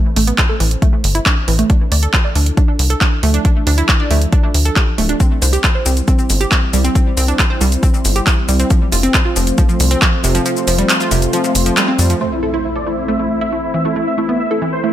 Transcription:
0.16 A1 A3, open hi-hat
0.27 B3, closed hi-hat
0.38 kick, clap, closed hi-hat
0.49 A4
0.60 A1 E3, open hi-hat
0.71 closed hi-hat
0.82 A3, kick, closed hi-hat
0.93 A3
1.04 G1, open hi-hat
1.15 E4, closed hi-hat
1.26 D4, kick, clap, closed hi-hat
1.48 A1 E3, open hi-hat
1.59 A3, closed hi-hat
1.70 D4, kick, closed hi-hat
1.92 D2 D5, open hi-hat
2.03 A4, closed hi-hat
2.14 kick, clap, closed hi-hat
2.25 D5
2.35 D2 D4, open hi-hat
2.46 closed hi-hat
2.57 D4, kick, closed hi-hat
2.68 D4
2.79 C2, open hi-hat
2.90 A4, closed hi-hat
3.01 D4, kick, clap, closed hi-hat
3.23 D2 A3, open hi-hat
3.34 D4, closed hi-hat
3.45 D4, kick, closed hi-hat
3.67 D2 D4, open hi-hat
3.78 E4, closed hi-hat
3.89 kick, clap, closed hi-hat
4.00 D5
4.11 D2 A3, open hi-hat
4.22 closed hi-hat
4.32 D4, kick, closed hi-hat
4.44 D4
4.54 D2, open hi-hat
4.65 A4, closed hi-hat
4.76 G4, kick, clap, closed hi-hat
4.98 D1 A3, open hi-hat
5.09 D4, closed hi-hat
5.20 C4, kick, closed hi-hat, shaker
5.42 C2 C5, open hi-hat, shaker
5.53 G4, closed hi-hat, shaker
5.64 kick, clap, closed hi-hat, shaker
5.75 C5
5.86 C2 C4, open hi-hat, shaker
5.97 closed hi-hat, shaker
6.08 C4, kick, closed hi-hat, shaker
6.19 C4, shaker
6.30 G1, open hi-hat, shaker
6.41 G4, closed hi-hat, shaker
6.52 C4, kick, clap, closed hi-hat, shaker
6.73 C2 G3, open hi-hat, shaker
6.84 C4, closed hi-hat, shaker
6.95 C4, kick, closed hi-hat, shaker
7.17 C2 C4, open hi-hat, shaker
7.28 D4, closed hi-hat, shaker
7.39 kick, clap, closed hi-hat, shaker
7.50 C5
7.61 C2 G3, open hi-hat, shaker
7.72 closed hi-hat, shaker
7.83 C4, kick, closed hi-hat, shaker
7.94 C4, shaker
8.05 G1, open hi-hat, shaker
8.16 G4, closed hi-hat, shaker
8.27 E4, kick, clap, closed hi-hat, shaker
8.49 C2 G3, open hi-hat, shaker
8.60 C4, closed hi-hat, shaker
8.70 F3, kick, closed hi-hat, shaker
8.92 F1 F4, open hi-hat, shaker
9.03 C4, closed hi-hat, shaker
9.14 kick, clap, closed hi-hat, shaker
9.25 F4
9.36 F1 F3, open hi-hat, shaker
9.47 closed hi-hat, shaker
9.58 F3, kick, closed hi-hat, shaker
9.69 F3, shaker
9.80 C2, open hi-hat, shaker
9.91 C4, closed hi-hat, shaker
10.02 F3, kick, clap, closed hi-hat, shaker
10.24 F1 C3, open hi-hat, shaker
10.35 F3, closed hi-hat, shaker
10.46 F3, closed hi-hat, shaker
10.57 shaker
10.67 F1 F3, open hi-hat, shaker
10.78 G3, closed hi-hat, shaker
10.89 clap, closed hi-hat, shaker
11.00 F4, shaker
11.11 F1 C3, open hi-hat, shaker
11.22 closed hi-hat, shaker
11.33 F3, closed hi-hat, shaker
11.44 F3, shaker
11.55 F1, open hi-hat, shaker
11.66 F3, closed hi-hat, shaker
11.77 G3, clap, closed hi-hat, shaker
11.88 C4
11.99 F2 G3, open hi-hat, shaker
12.10 F3, closed hi-hat, shaker
12.21 A3 C5, impact
12.32 E4
12.43 E4 A4
12.54 E4 C5
12.65 E4
12.76 A4 D5
12.87 A3 E4
12.98 E4
13.08 A3 E5
13.19 A3 E4
13.30 E4
13.41 E4 E5
13.52 A3 E4
13.63 E4
13.74 E3 E5
13.85 A3 E4
13.96 A3 E4
14.07 E5
14.18 A3 E4
14.29 B3 E4
14.40 E5
14.51 E4 A4
14.62 E3 E4
14.72 C5
14.83 A3 E4

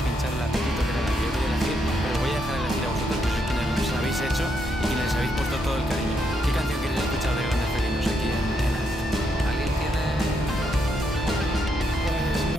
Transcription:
Already playing: D2 A2 D3
0.00 C2, kick
0.27 open hi-hat
0.41 D1
0.52 D2 A2 D3 A4 F5, snare, open hi-hat
0.80 C2 A4 F5, kick, open hi-hat
1.06 D1 D2 A2 D3 A4 F5, kick, open hi-hat
1.34 F#4 D5, kick, open hi-hat
1.48 D2
1.61 F#4 D5, snare, open hi-hat
1.75 snare
1.88 F#1 D2 A2 D3 F#4 D5, open hi-hat
2.15 C2 D5, kick, open hi-hat
2.42 open hi-hat
2.56 D1
2.69 D2 A2 D3, snare, open hi-hat
2.95 C2, snare
3.10 snare
3.23 D1 D2 A2 D3 F5, kick, open hi-hat
3.37 A5
3.50 F5, kick, open hi-hat
3.62 D2 F5
3.76 A5, snare, open hi-hat
3.89 F5
4.03 F#1 D2 A2 D3 F#5, open hi-hat
4.30 C2, kick, open hi-hat
4.57 open hi-hat
4.70 D1
4.83 D2 A2 D3, snare, open hi-hat
5.11 C2, kick, open hi-hat
5.36 D1 D2 A2 D3, kick, open hi-hat
5.64 kick, open hi-hat
5.76 D2
5.91 snare, open hi-hat
6.05 snare
6.16 F#1 D2 A2 D3 C5, open hi-hat
6.33 F5
6.43 C2 D5, kick, open hi-hat
6.58 F5
6.71 D5, open hi-hat
6.83 D1
6.87 A5
6.96 D2 A2 D3, snare, open hi-hat
7.00 F5
7.13 A5
7.24 C2 F5, kick, open hi-hat
7.41 C6
7.50 D1 D2 A2 D3 A5, kick, open hi-hat
7.67 C6
7.79 A5, kick, open hi-hat
7.91 D2
8.05 A5, snare, open hi-hat
8.20 snare
8.31 F#1 D2 A2 D3, open hi-hat
8.59 C2, kick, open hi-hat
8.86 open hi-hat
8.99 D1
9.12 D2 A2 D3, snare, open hi-hat
9.40 C2, kick, open hi-hat
9.66 D1 D2 A2 D3, kick, open hi-hat
9.93 kick, open hi-hat
10.06 D2
10.20 snare, open hi-hat
10.45 F#1 A2 D3, open hi-hat
10.49 D2 C5
10.62 F5
10.73 C2 D5, kick, open hi-hat
10.88 F5
11.00 D5, open hi-hat
11.13 D1 A5
11.26 E1 D2 A2 D3 F5, snare, open hi-hat
11.41 A5
11.53 D1 F5, snare
11.67 C6, kick
11.79 D1 D2 A2 D3 A5, kick, open hi-hat
11.94 C6
12.07 A5, kick, open hi-hat
12.20 D2
12.34 A5, snare, open hi-hat
12.48 snare

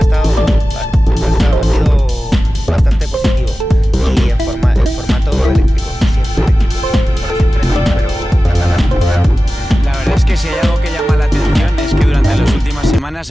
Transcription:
Already playing: A5
0.01 kick, closed hi-hat
0.14 closed hi-hat
0.24 A1, open hi-hat
0.37 D5, snare
0.47 A1, kick, snare, closed hi-hat
0.60 closed hi-hat
0.70 open hi-hat
0.83 closed hi-hat
0.94 kick, closed hi-hat
1.07 A1, closed hi-hat
1.17 open hi-hat
1.40 A1, kick, snare, closed hi-hat
1.53 C5, closed hi-hat
1.63 A1 C5, open hi-hat
1.76 closed hi-hat
1.86 C2, kick, closed hi-hat
1.99 closed hi-hat
2.09 open hi-hat
2.32 kick, snare, closed hi-hat
2.45 closed hi-hat
2.55 open hi-hat
2.68 E2, closed hi-hat
2.78 kick, closed hi-hat
2.91 snare, closed hi-hat
3.01 open hi-hat
3.14 C5
3.24 C5, kick, snare, closed hi-hat
3.31 G5
3.37 closed hi-hat
3.47 open hi-hat
3.60 A4, closed hi-hat
3.71 kick, closed hi-hat
3.83 closed hi-hat
3.94 C2, open hi-hat
4.07 snare, closed hi-hat
4.17 C2, kick, snare, closed hi-hat
4.30 closed hi-hat
4.40 E4, open hi-hat
4.53 closed hi-hat
4.63 kick, closed hi-hat
4.76 C2, closed hi-hat
4.86 E4, open hi-hat
5.09 kick, snare
5.22 closed hi-hat
5.32 C2, open hi-hat
5.45 E4, closed hi-hat
5.55 F1 F4, kick, closed hi-hat
5.68 closed hi-hat
5.74 A4, open hi-hat
6.01 kick, snare, closed hi-hat
6.14 closed hi-hat
6.24 open hi-hat
6.37 A1, closed hi-hat
6.47 kick, closed hi-hat
6.60 snare, closed hi-hat
6.71 open hi-hat
6.84 C5
6.93 C5, kick, snare
7.07 closed hi-hat
7.17 open hi-hat
7.30 A4, closed hi-hat
7.40 kick, closed hi-hat
7.53 closed hi-hat
7.63 F1, open hi-hat
7.76 D5, snare
7.86 F2, kick, snare, closed hi-hat
7.99 closed hi-hat
8.09 open hi-hat
8.22 closed hi-hat
8.32 kick, closed hi-hat
8.45 F2, closed hi-hat
8.55 open hi-hat
8.78 F1, kick, snare, closed hi-hat
8.91 C5, closed hi-hat
9.01 F2 C5, open hi-hat
9.14 closed hi-hat
9.24 G1 D4, kick, closed hi-hat
9.37 closed hi-hat
9.43 A#4
9.48 open hi-hat
9.71 kick, snare, closed hi-hat
9.84 closed hi-hat
9.94 open hi-hat
10.07 A#1, closed hi-hat
10.17 kick, closed hi-hat
10.30 snare, closed hi-hat
10.40 open hi-hat
10.53 C5
10.63 C5, kick, snare, closed hi-hat
10.76 closed hi-hat
10.86 open hi-hat
10.99 A4, closed hi-hat
11.09 kick, closed hi-hat
11.22 closed hi-hat
11.32 G1, open hi-hat
11.45 snare, closed hi-hat
11.55 G2, kick, snare, closed hi-hat
11.68 closed hi-hat
11.78 E4, open hi-hat
11.91 G1, closed hi-hat
12.01 kick, closed hi-hat
12.14 closed hi-hat
12.24 G2 E4, open hi-hat
12.37 A#1, closed hi-hat
12.47 kick, snare, closed hi-hat
12.60 closed hi-hat
12.71 open hi-hat
12.83 F1 E4, closed hi-hat
12.94 A1 E4, kick, closed hi-hat, crash

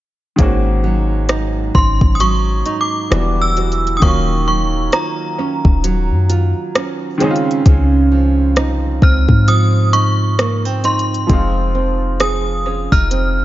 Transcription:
0.36 G#1 G#2 D#3 G#3 A#3, kick, closed hi-hat
0.41 C#4 F#4
0.84 F#3
1.29 D#4, cross-stick, closed hi-hat
1.75 G#1 C#4 C6, kick
2.01 G#1, kick
2.15 D#6
2.20 F#3 C#6, closed hi-hat
2.66 D#4, closed hi-hat
2.81 D6
3.10 E1 E3 G3 B3 D4 F#4, cross-stick, closed hi-hat
3.42 E6
3.56 F#4, closed hi-hat
3.72 closed hi-hat
3.87 closed hi-hat
3.97 D#3 D#6
4.01 D#1 D#3 F#3 A#3 C#4 C#6, kick, closed hi-hat
4.06 F4
4.47 F#3 C#6
4.92 F4 A#5, cross-stick, closed hi-hat
5.39 C#4
5.65 D#1, kick
5.84 F#3, closed hi-hat
6.10 F#2
6.29 F4, closed hi-hat
6.75 C#4, cross-stick, closed hi-hat
7.18 C#3 D#3 G#3 C4, closed hi-hat
7.23 C#4 D#4
7.31 F4
7.36 closed hi-hat
7.51 closed hi-hat
7.66 C#2 C#3, kick, closed hi-hat
8.11 F3
8.56 C2 D#4, cross-stick, closed hi-hat
9.02 C#2 C4 F6, kick
9.29 G#2, kick
9.48 F3 D#6, closed hi-hat
9.93 D#4 C#6, closed hi-hat
10.38 A#3, cross-stick, closed hi-hat
10.65 C4
10.84 D#4 C6, closed hi-hat
10.99 closed hi-hat
11.14 closed hi-hat
11.27 F1 F3 G#3 C4, kick, closed hi-hat
11.32 D#4 F4
11.75 C4
12.20 G#4 D#6, cross-stick, closed hi-hat
12.66 C#4
12.92 F1 D#4 F6, kick
13.11 C4, closed hi-hat

